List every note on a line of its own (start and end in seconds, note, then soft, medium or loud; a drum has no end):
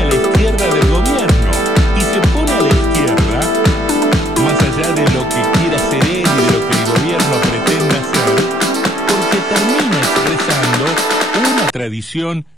0.00 0.56 G3 loud
0.00 0.56 B3 medium
0.00 0.56 E4 medium
0.00 11.70 E4 medium
0.00 0.56 A4 loud
0.00 11.70 A4 medium
0.00 11.70 D5 medium
0.00 11.70 G5 medium
0.00 riser medium
0.11 0.19 G4 medium
0.11 open hi-hat loud
0.24 0.31 G4 medium
0.24 closed hi-hat medium
0.35 kick loud
0.35 snare medium
0.35 closed hi-hat medium
0.48 closed hi-hat soft
0.58 1.15 G3 loud
0.58 1.15 B3 medium
0.58 1.15 E4 medium
0.58 1.15 G4 loud
0.58 open hi-hat loud
0.71 0.78 G4 medium
0.71 closed hi-hat medium
0.82 0.90 G4 medium
0.82 kick loud
0.82 snare medium
0.82 closed hi-hat medium
0.95 closed hi-hat soft
1.06 open hi-hat loud
1.18 2.45 G3 medium
1.18 2.45 B3 medium
1.18 2.45 E4 medium
1.18 2.45 A4 loud
1.18 closed hi-hat medium
1.29 kick loud
1.29 snare medium
1.29 closed hi-hat medium
1.42 closed hi-hat soft
1.53 open hi-hat loud
1.66 closed hi-hat medium
1.76 kick loud
1.76 snare medium
1.76 closed hi-hat medium
2.00 open hi-hat loud
2.13 closed hi-hat medium
2.24 kick loud
2.24 snare medium
2.24 closed hi-hat medium
2.37 closed hi-hat soft
2.47 3.04 G3 loud
2.47 3.04 B3 medium
2.47 3.04 E4 medium
2.47 3.04 G4 loud
2.47 open hi-hat loud
2.60 2.67 G4 medium
2.60 closed hi-hat soft
2.71 2.79 G4 medium
2.71 kick loud
2.71 snare medium
2.71 closed hi-hat medium
2.84 closed hi-hat soft
2.95 open hi-hat loud
3.07 4.34 G3 loud
3.07 4.34 B3 medium
3.07 4.34 E4 medium
3.07 4.34 A4 loud
3.07 closed hi-hat medium
3.18 kick loud
3.18 snare medium
3.18 closed hi-hat medium
3.31 closed hi-hat soft
3.42 open hi-hat loud
3.55 closed hi-hat soft
3.65 kick loud
3.65 snare medium
3.65 closed hi-hat medium
3.89 3.97 D4 medium
3.89 open hi-hat loud
4.02 4.09 D4 medium
4.02 closed hi-hat soft
4.13 kick loud
4.13 snare medium
4.13 closed hi-hat medium
4.26 closed hi-hat soft
4.36 4.93 G3 loud
4.36 4.93 B3 medium
4.36 4.93 E4 medium
4.36 4.84 E4 medium
4.36 4.93 G4 loud
4.36 open hi-hat loud
4.49 closed hi-hat soft
4.60 kick loud
4.60 snare medium
4.60 closed hi-hat medium
4.73 closed hi-hat soft
4.84 open hi-hat loud
4.96 6.08 G3 loud
4.96 6.08 B3 medium
4.96 6.08 E4 medium
4.96 6.08 A4 loud
4.96 closed hi-hat medium
5.07 kick loud
5.07 snare medium
5.07 closed hi-hat medium
5.20 closed hi-hat soft
5.31 open hi-hat loud
5.44 closed hi-hat soft
5.54 kick loud
5.54 snare medium
5.54 closed hi-hat medium
5.78 open hi-hat loud
5.91 closed hi-hat medium
6.02 kick loud
6.02 snare medium
6.02 closed hi-hat medium
6.02 tambourine soft
6.15 closed hi-hat soft
6.25 6.82 G3 loud
6.25 6.82 B3 medium
6.25 6.82 E4 medium
6.25 6.82 G4 loud
6.25 snare medium
6.25 open hi-hat loud
6.25 tambourine medium
6.38 6.45 G4 medium
6.38 closed hi-hat medium
6.38 tambourine soft
6.49 6.57 G4 medium
6.49 kick loud
6.49 snare medium
6.49 closed hi-hat medium
6.49 tambourine soft
6.62 closed hi-hat soft
6.73 snare medium
6.73 open hi-hat loud
6.73 tambourine medium
6.85 8.12 G3 medium
6.85 8.12 B3 medium
6.85 8.12 E4 medium
6.85 8.12 A4 loud
6.85 closed hi-hat medium
6.85 tambourine soft
6.96 kick loud
6.96 snare medium
6.96 closed hi-hat medium
6.96 tambourine soft
7.09 closed hi-hat soft
7.20 snare medium
7.20 open hi-hat loud
7.20 tambourine medium
7.33 closed hi-hat medium
7.33 tambourine soft
7.43 kick loud
7.43 snare medium
7.43 closed hi-hat medium
7.43 tambourine soft
7.67 7.75 G4 medium
7.67 snare medium
7.67 open hi-hat loud
7.67 tambourine medium
7.80 7.87 G4 medium
7.80 closed hi-hat medium
7.80 tambourine soft
7.91 kick loud
7.91 snare medium
7.91 closed hi-hat medium
7.91 tambourine soft
8.04 closed hi-hat soft
8.14 8.71 G3 loud
8.14 8.71 B3 medium
8.14 8.71 E4 loud
8.14 8.71 G4 loud
8.14 snare medium
8.14 open hi-hat loud
8.14 tambourine medium
8.27 8.34 G4 medium
8.27 closed hi-hat medium
8.27 tambourine soft
8.38 8.46 G4 medium
8.38 kick loud
8.38 snare medium
8.38 closed hi-hat medium
8.38 tambourine soft
8.51 closed hi-hat soft
8.61 snare medium
8.61 open hi-hat loud
8.61 tambourine medium
8.74 10.01 G3 loud
8.74 10.01 B3 medium
8.74 10.01 E4 medium
8.74 10.01 A4 loud
8.74 closed hi-hat medium
8.74 tambourine soft
8.85 kick loud
8.85 snare medium
8.85 closed hi-hat medium
8.85 tambourine soft
8.98 closed hi-hat soft
9.09 snare medium
9.09 open hi-hat loud
9.09 tambourine medium
9.22 closed hi-hat medium
9.22 tambourine soft
9.32 kick loud
9.32 snare medium
9.32 closed hi-hat medium
9.32 tambourine soft
9.56 snare medium
9.56 open hi-hat loud
9.56 tambourine medium
9.69 closed hi-hat medium
9.69 tambourine soft
9.80 kick loud
9.80 snare loud
9.80 closed hi-hat medium
9.80 tambourine soft
9.92 snare medium
9.92 closed hi-hat soft
10.03 10.60 G3 loud
10.03 10.60 B3 loud
10.03 10.60 E4 loud
10.03 10.60 G4 loud
10.03 snare medium
10.03 open hi-hat loud
10.03 tambourine medium
10.16 10.23 G4 medium
10.16 snare medium
10.16 closed hi-hat medium
10.16 tambourine soft
10.27 10.35 G4 medium
10.27 kick loud
10.27 snare medium
10.27 closed hi-hat medium
10.27 tambourine soft
10.40 snare medium
10.40 closed hi-hat soft
10.50 snare medium
10.50 open hi-hat loud
10.50 tambourine medium
10.63 11.70 G3 loud
10.63 11.70 B3 medium
10.63 11.70 E4 medium
10.63 11.70 A4 loud
10.63 snare medium
10.63 closed hi-hat medium
10.63 tambourine soft
10.74 kick loud
10.74 snare loud
10.74 closed hi-hat medium
10.74 tambourine soft
10.87 snare medium
10.87 closed hi-hat soft
10.98 snare loud
10.98 open hi-hat loud
10.98 tambourine medium
11.11 snare medium
11.11 closed hi-hat medium
11.11 tambourine soft
11.21 kick loud
11.21 snare loud
11.21 closed hi-hat medium
11.21 tambourine soft
11.34 snare medium
11.45 11.53 D4 medium
11.45 snare loud
11.45 open hi-hat loud
11.45 tambourine medium
11.58 11.65 D4 medium
11.58 snare medium
11.58 closed hi-hat medium
11.58 tambourine soft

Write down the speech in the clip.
a la izquierda del gobierno y se pone a la izquierda, más allá de lo que quiera hacer él y de lo que el gobierno pretenda hacer, porque termina expresando una tradición